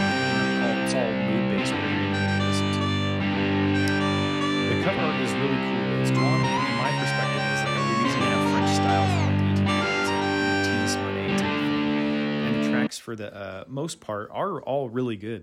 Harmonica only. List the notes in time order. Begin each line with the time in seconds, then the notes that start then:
Already playing: G5
2.14 G5
2.27 G5
2.39 D5
2.80 D5
3.74 G5
3.88 G5
4.00 D5
4.40 D5
6.17 C6
6.43 A#5
6.57 C6
6.85 A#5
6.98 G5
7.24 D5
7.38 G5
7.65 D5
7.78 C#5
8.05 C5
8.20 D5
8.45 A#4
8.61 G4
8.88 G4
9.68 D5
9.83 F5
10.07 A#5
10.21 G5